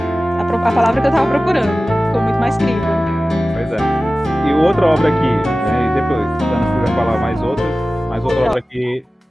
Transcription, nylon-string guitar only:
0, 0, Header, 1, 2, 480
1, 0, Start_track
1, 0, Key_signature, -1, "major"
1, 0, Tempo, 473934
1, 1912, Time_signature, 4, 2, 24, 8
1, 8642, End_track
2, 0, Start_track
2, 0, Title_t, "Nylon-string guitar"
2, 0, Program_c, 0, 24
2, 0, Note_on_c, 0, 53, 52
2, 0, Note_on_c, 0, 57, 58
2, 0, Note_on_c, 0, 64, 60
2, 0, Note_on_c, 0, 67, 58
2, 189, Note_off_c, 0, 57, 0
2, 189, Note_off_c, 0, 64, 0
2, 191, Note_off_c, 0, 67, 0
2, 706, Note_on_c, 0, 57, 56
2, 708, Note_on_c, 0, 64, 56
2, 718, Note_on_c, 0, 67, 63
2, 922, Note_off_c, 0, 53, 0
2, 937, Note_on_c, 0, 48, 49
2, 1151, Note_off_c, 0, 57, 0
2, 1151, Note_off_c, 0, 64, 0
2, 1157, Note_off_c, 0, 67, 0
2, 1172, Note_on_c, 0, 57, 58
2, 1182, Note_on_c, 0, 67, 59
2, 1623, Note_off_c, 0, 57, 0
2, 1629, Note_off_c, 0, 67, 0
2, 1648, Note_on_c, 0, 55, 59
2, 1654, Note_on_c, 0, 61, 52
2, 1658, Note_on_c, 0, 64, 63
2, 1880, Note_off_c, 0, 48, 0
2, 1897, Note_on_c, 0, 45, 53
2, 2582, Note_off_c, 0, 55, 0
2, 2585, Note_off_c, 0, 61, 0
2, 2586, Note_off_c, 0, 64, 0
2, 2625, Note_on_c, 0, 55, 54
2, 2632, Note_on_c, 0, 64, 60
2, 2633, Note_on_c, 0, 61, 55
2, 2840, Note_off_c, 0, 45, 0
2, 2863, Note_on_c, 0, 52, 50
2, 3311, Note_off_c, 0, 55, 0
2, 3313, Note_off_c, 0, 61, 0
2, 3314, Note_off_c, 0, 64, 0
2, 3343, Note_on_c, 0, 55, 53
2, 3349, Note_on_c, 0, 61, 54
2, 3356, Note_on_c, 0, 64, 53
2, 3789, Note_off_c, 0, 55, 0
2, 3793, Note_off_c, 0, 61, 0
2, 3794, Note_off_c, 0, 64, 0
2, 3803, Note_off_c, 0, 52, 0
2, 3828, Note_on_c, 0, 53, 50
2, 3829, Note_on_c, 0, 50, 55
2, 3831, Note_on_c, 0, 60, 55
2, 3838, Note_on_c, 0, 64, 58
2, 4139, Note_off_c, 0, 53, 0
2, 4141, Note_off_c, 0, 60, 0
2, 4144, Note_off_c, 0, 64, 0
2, 4300, Note_on_c, 0, 53, 50
2, 4307, Note_on_c, 0, 60, 49
2, 4309, Note_on_c, 0, 64, 55
2, 4766, Note_off_c, 0, 50, 0
2, 4789, Note_on_c, 0, 45, 55
2, 4987, Note_off_c, 0, 53, 0
2, 4991, Note_off_c, 0, 60, 0
2, 4992, Note_off_c, 0, 64, 0
2, 5024, Note_on_c, 0, 53, 64
2, 5029, Note_on_c, 0, 60, 65
2, 5033, Note_on_c, 0, 64, 62
2, 5469, Note_off_c, 0, 53, 0
2, 5472, Note_off_c, 0, 60, 0
2, 5474, Note_off_c, 0, 64, 0
2, 5509, Note_on_c, 0, 58, 59
2, 5516, Note_on_c, 0, 61, 56
2, 5518, Note_on_c, 0, 66, 61
2, 5726, Note_off_c, 0, 45, 0
2, 5742, Note_on_c, 0, 51, 55
2, 6432, Note_off_c, 0, 58, 0
2, 6433, Note_off_c, 0, 61, 0
2, 6436, Note_off_c, 0, 66, 0
2, 6471, Note_off_c, 0, 51, 0
2, 6475, Note_on_c, 0, 54, 55
2, 6478, Note_on_c, 0, 58, 54
2, 6482, Note_on_c, 0, 60, 64
2, 6712, Note_on_c, 0, 44, 52
2, 6914, Note_off_c, 0, 58, 0
2, 6915, Note_off_c, 0, 54, 0
2, 6918, Note_off_c, 0, 60, 0
2, 6948, Note_on_c, 0, 54, 52
2, 6956, Note_on_c, 0, 58, 63
2, 6957, Note_on_c, 0, 60, 70
2, 7631, Note_off_c, 0, 54, 0
2, 7633, Note_off_c, 0, 58, 0
2, 7635, Note_off_c, 0, 60, 0
2, 7647, Note_off_c, 0, 44, 0
2, 7667, Note_on_c, 0, 58, 53
2, 7672, Note_on_c, 0, 62, 48
2, 7672, Note_on_c, 0, 69, 48
2, 7680, Note_on_c, 0, 72, 58
2, 8351, Note_off_c, 0, 62, 0
2, 8353, Note_off_c, 0, 69, 0
2, 8355, Note_off_c, 0, 72, 0
2, 8394, Note_on_c, 0, 62, 57
2, 8400, Note_on_c, 0, 69, 58
2, 8408, Note_on_c, 0, 72, 63
2, 8605, Note_off_c, 0, 58, 0
2, 8642, Note_off_c, 0, 62, 0
2, 8642, Note_off_c, 0, 69, 0
2, 8642, Note_off_c, 0, 72, 0
2, 8642, End_track
0, 0, End_of_file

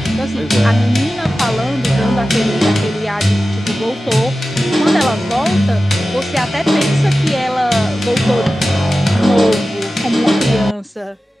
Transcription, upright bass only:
0, 0, Header, 1, 3, 480
1, 0, Start_track
1, 0, Tempo, 450450
1, 1020, Time_signature, 4, 2, 24, 8
1, 11415, End_track
2, 0, Start_track
2, 0, Title_t, "Upright bass"
2, 0, Program_c, 0, 32
2, 53, Note_on_c, 0, 29, 92
2, 522, Note_off_c, 0, 29, 0
2, 537, Note_on_c, 0, 32, 89
2, 1004, Note_off_c, 0, 32, 0
2, 1015, Note_on_c, 0, 34, 89
2, 1483, Note_off_c, 0, 34, 0
2, 1490, Note_on_c, 0, 35, 90
2, 1960, Note_off_c, 0, 35, 0
2, 1969, Note_on_c, 0, 36, 100
2, 2440, Note_off_c, 0, 36, 0
2, 2452, Note_on_c, 0, 38, 97
2, 2608, Note_off_c, 0, 38, 0
2, 2608, Note_on_c, 0, 34, 60
2, 2762, Note_off_c, 0, 34, 0
2, 2769, Note_on_c, 0, 32, 80
2, 2923, Note_off_c, 0, 32, 0
2, 2932, Note_on_c, 0, 39, 95
2, 3401, Note_off_c, 0, 39, 0
2, 3413, Note_on_c, 0, 43, 84
2, 3882, Note_off_c, 0, 43, 0
2, 3897, Note_on_c, 0, 46, 92
2, 4364, Note_off_c, 0, 46, 0
2, 4380, Note_on_c, 0, 48, 94
2, 4845, Note_off_c, 0, 48, 0
2, 4857, Note_on_c, 0, 46, 90
2, 5324, Note_off_c, 0, 46, 0
2, 5338, Note_on_c, 0, 44, 96
2, 5506, Note_off_c, 0, 44, 0
2, 5506, Note_on_c, 0, 41, 61
2, 5654, Note_off_c, 0, 41, 0
2, 5661, Note_on_c, 0, 38, 66
2, 5809, Note_off_c, 0, 38, 0
2, 5817, Note_on_c, 0, 43, 96
2, 6284, Note_off_c, 0, 43, 0
2, 6293, Note_on_c, 0, 41, 95
2, 6762, Note_off_c, 0, 41, 0
2, 6778, Note_on_c, 0, 39, 79
2, 7078, Note_off_c, 0, 39, 0
2, 7253, Note_on_c, 0, 37, 98
2, 7722, Note_off_c, 0, 37, 0
2, 7737, Note_on_c, 0, 34, 87
2, 8204, Note_off_c, 0, 34, 0
2, 8222, Note_on_c, 0, 31, 91
2, 8687, Note_off_c, 0, 31, 0
2, 8694, Note_on_c, 0, 28, 85
2, 9163, Note_off_c, 0, 28, 0
2, 9174, Note_on_c, 0, 30, 91
2, 9643, Note_off_c, 0, 30, 0
2, 9654, Note_on_c, 0, 31, 103
2, 10124, Note_off_c, 0, 31, 0
2, 10136, Note_on_c, 0, 33, 81
2, 10605, Note_off_c, 0, 33, 0
2, 10614, Note_on_c, 0, 34, 86
2, 11084, Note_off_c, 0, 34, 0
2, 11096, Note_on_c, 0, 36, 97
2, 11415, Note_off_c, 0, 36, 0
2, 11415, End_track
3, 0, Start_track
3, 0, Title_t, "Muted upright bass strokes"
3, 7107, Note_on_c, 9, 29, 41
3, 7213, Note_off_c, 9, 29, 0
3, 11415, End_track
0, 0, End_of_file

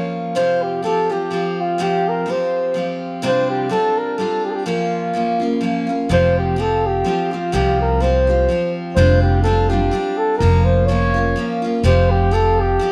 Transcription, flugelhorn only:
0, 0, Header, 1, 2, 480
1, 0, Start_track
1, 0, Key_signature, -1, "major"
1, 0, Tempo, 478851
1, 353, Time_signature, 3, 2, 24, 8
1, 12950, End_track
2, 0, Start_track
2, 0, Title_t, "Flugelhorn"
2, 0, Program_c, 0, 56
2, 0, Note_on_c, 0, 73, 75
2, 109, Note_off_c, 0, 73, 0
2, 359, Note_on_c, 0, 72, 89
2, 629, Note_on_c, 0, 67, 72
2, 644, Note_off_c, 0, 72, 0
2, 833, Note_off_c, 0, 67, 0
2, 839, Note_on_c, 0, 69, 77
2, 1113, Note_on_c, 0, 67, 66
2, 1128, Note_off_c, 0, 69, 0
2, 1608, Note_on_c, 0, 65, 72
2, 1623, Note_off_c, 0, 67, 0
2, 1825, Note_on_c, 0, 67, 79
2, 1840, Note_off_c, 0, 65, 0
2, 2092, Note_on_c, 0, 70, 71
2, 2107, Note_off_c, 0, 67, 0
2, 2312, Note_on_c, 0, 72, 77
2, 2327, Note_off_c, 0, 70, 0
2, 3037, Note_off_c, 0, 72, 0
2, 3250, Note_on_c, 0, 72, 102
2, 3489, Note_off_c, 0, 72, 0
2, 3511, Note_on_c, 0, 67, 79
2, 3705, Note_off_c, 0, 67, 0
2, 3721, Note_on_c, 0, 69, 90
2, 3987, Note_on_c, 0, 70, 76
2, 4002, Note_off_c, 0, 69, 0
2, 4192, Note_on_c, 0, 69, 64
2, 4207, Note_off_c, 0, 70, 0
2, 4463, Note_on_c, 0, 67, 70
2, 4478, Note_off_c, 0, 69, 0
2, 4514, Note_on_c, 0, 69, 58
2, 4529, Note_off_c, 0, 67, 0
2, 4559, Note_on_c, 0, 67, 67
2, 4574, Note_off_c, 0, 69, 0
2, 4664, Note_off_c, 0, 67, 0
2, 4670, Note_on_c, 0, 65, 75
2, 5592, Note_off_c, 0, 65, 0
2, 6142, Note_on_c, 0, 72, 99
2, 6375, Note_off_c, 0, 72, 0
2, 6401, Note_on_c, 0, 67, 74
2, 6620, Note_on_c, 0, 69, 83
2, 6635, Note_off_c, 0, 67, 0
2, 6883, Note_on_c, 0, 67, 81
2, 6898, Note_off_c, 0, 69, 0
2, 7339, Note_off_c, 0, 67, 0
2, 7345, Note_on_c, 0, 65, 74
2, 7555, Note_on_c, 0, 67, 87
2, 7570, Note_off_c, 0, 65, 0
2, 7818, Note_off_c, 0, 67, 0
2, 7832, Note_on_c, 0, 70, 71
2, 8035, Note_on_c, 0, 72, 86
2, 8050, Note_off_c, 0, 70, 0
2, 8778, Note_off_c, 0, 72, 0
2, 8980, Note_on_c, 0, 72, 88
2, 9231, Note_off_c, 0, 72, 0
2, 9243, Note_on_c, 0, 67, 70
2, 9449, Note_off_c, 0, 67, 0
2, 9454, Note_on_c, 0, 69, 78
2, 9715, Note_on_c, 0, 67, 69
2, 9730, Note_off_c, 0, 69, 0
2, 10197, Note_on_c, 0, 69, 78
2, 10212, Note_off_c, 0, 67, 0
2, 10393, Note_off_c, 0, 69, 0
2, 10399, Note_on_c, 0, 70, 84
2, 10677, Note_on_c, 0, 72, 78
2, 10692, Note_off_c, 0, 70, 0
2, 10888, Note_off_c, 0, 72, 0
2, 10894, Note_on_c, 0, 73, 90
2, 11607, Note_off_c, 0, 73, 0
2, 11876, Note_on_c, 0, 72, 99
2, 12137, Note_on_c, 0, 67, 85
2, 12152, Note_off_c, 0, 72, 0
2, 12360, Note_on_c, 0, 69, 86
2, 12375, Note_off_c, 0, 67, 0
2, 12630, Note_on_c, 0, 67, 81
2, 12645, Note_off_c, 0, 69, 0
2, 12950, Note_off_c, 0, 67, 0
2, 12950, End_track
0, 0, End_of_file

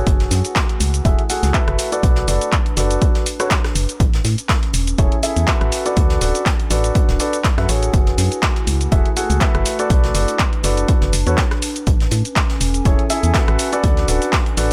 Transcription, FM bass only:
0, 0, Header, 1, 2, 480
1, 0, Start_track
1, 0, Tempo, 491803
1, 65, Time_signature, 4, 2, 24, 8
1, 14369, End_track
2, 0, Start_track
2, 0, Title_t, "FM bass"
2, 0, Program_c, 0, 39
2, 66, Note_on_c, 0, 30, 97
2, 270, Note_off_c, 0, 30, 0
2, 304, Note_on_c, 0, 42, 90
2, 414, Note_off_c, 0, 42, 0
2, 785, Note_on_c, 0, 37, 84
2, 989, Note_off_c, 0, 37, 0
2, 1025, Note_on_c, 0, 28, 91
2, 1135, Note_off_c, 0, 28, 0
2, 1396, Note_on_c, 0, 37, 82
2, 1487, Note_off_c, 0, 37, 0
2, 1636, Note_on_c, 0, 30, 91
2, 1727, Note_off_c, 0, 30, 0
2, 1984, Note_on_c, 0, 35, 95
2, 2189, Note_off_c, 0, 35, 0
2, 2225, Note_on_c, 0, 30, 94
2, 2335, Note_off_c, 0, 30, 0
2, 2705, Note_on_c, 0, 30, 85
2, 2909, Note_off_c, 0, 30, 0
2, 3665, Note_on_c, 0, 30, 87
2, 3775, Note_off_c, 0, 30, 0
2, 3905, Note_on_c, 0, 33, 96
2, 4109, Note_off_c, 0, 33, 0
2, 4145, Note_on_c, 0, 45, 91
2, 4255, Note_off_c, 0, 45, 0
2, 4624, Note_on_c, 0, 28, 84
2, 4828, Note_off_c, 0, 28, 0
2, 4865, Note_on_c, 0, 28, 92
2, 4975, Note_off_c, 0, 28, 0
2, 5237, Note_on_c, 0, 40, 80
2, 5327, Note_off_c, 0, 40, 0
2, 5478, Note_on_c, 0, 33, 89
2, 5568, Note_off_c, 0, 33, 0
2, 5826, Note_on_c, 0, 38, 96
2, 6030, Note_off_c, 0, 38, 0
2, 6065, Note_on_c, 0, 26, 90
2, 6175, Note_off_c, 0, 26, 0
2, 6545, Note_on_c, 0, 33, 85
2, 6749, Note_off_c, 0, 33, 0
2, 6917, Note_on_c, 0, 26, 103
2, 7007, Note_off_c, 0, 26, 0
2, 7397, Note_on_c, 0, 42, 82
2, 7487, Note_off_c, 0, 42, 0
2, 7504, Note_on_c, 0, 33, 88
2, 7709, Note_off_c, 0, 33, 0
2, 7746, Note_on_c, 0, 30, 98
2, 7950, Note_off_c, 0, 30, 0
2, 7984, Note_on_c, 0, 42, 94
2, 8094, Note_off_c, 0, 42, 0
2, 8464, Note_on_c, 0, 37, 81
2, 8668, Note_off_c, 0, 37, 0
2, 8706, Note_on_c, 0, 28, 91
2, 8815, Note_off_c, 0, 28, 0
2, 9076, Note_on_c, 0, 37, 82
2, 9167, Note_off_c, 0, 37, 0
2, 9316, Note_on_c, 0, 30, 91
2, 9407, Note_off_c, 0, 30, 0
2, 9665, Note_on_c, 0, 35, 97
2, 9869, Note_off_c, 0, 35, 0
2, 9904, Note_on_c, 0, 30, 93
2, 10015, Note_off_c, 0, 30, 0
2, 10384, Note_on_c, 0, 30, 84
2, 10588, Note_off_c, 0, 30, 0
2, 10757, Note_on_c, 0, 30, 103
2, 10847, Note_off_c, 0, 30, 0
2, 10865, Note_on_c, 0, 30, 91
2, 10975, Note_off_c, 0, 30, 0
2, 10996, Note_on_c, 0, 40, 82
2, 11087, Note_off_c, 0, 40, 0
2, 11586, Note_on_c, 0, 33, 98
2, 11789, Note_off_c, 0, 33, 0
2, 11825, Note_on_c, 0, 45, 95
2, 11935, Note_off_c, 0, 45, 0
2, 12306, Note_on_c, 0, 28, 84
2, 12509, Note_off_c, 0, 28, 0
2, 12545, Note_on_c, 0, 28, 89
2, 12655, Note_off_c, 0, 28, 0
2, 12917, Note_on_c, 0, 40, 79
2, 13007, Note_off_c, 0, 40, 0
2, 13157, Note_on_c, 0, 33, 93
2, 13247, Note_off_c, 0, 33, 0
2, 13506, Note_on_c, 0, 38, 99
2, 13709, Note_off_c, 0, 38, 0
2, 13745, Note_on_c, 0, 26, 92
2, 13855, Note_off_c, 0, 26, 0
2, 14225, Note_on_c, 0, 33, 85
2, 14369, Note_off_c, 0, 33, 0
2, 14369, End_track
0, 0, End_of_file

